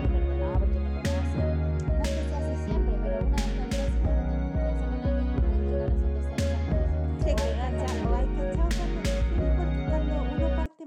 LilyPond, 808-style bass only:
\new Staff \with { instrumentName = "808-style bass" } { \clef bass \time 4/4 \key ees \minor \tempo 4 = 90 des,8. des,8. ees,8 ees,8. des,8. ees,8 | ges,,8. ges,,8. aes,,8 b,,8. bes,,8. b,,8 | des,8. des,8. ees,8 ees,8. des,8. ees,8 | ges,,8. ges,,8. aes,,8 b,,8. bes,,8. b,,8 | }